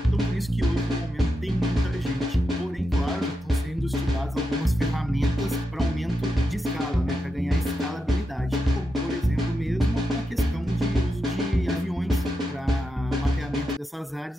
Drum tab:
SD |-o--ooo-o-oooooo|-o--ooo-o--oo-oo|-o--ooo-o-ooo-oo|-o--ooo-o--oo-oo|
BD |o---o---o---o---|o---o---o---o---|o---o---o---o---|o---o---o---o---|

SD |-o--ooo-o-ooo-oo|-o--ooo-o--ooooo|
BD |o---o---o---o---|o---o---o---o---|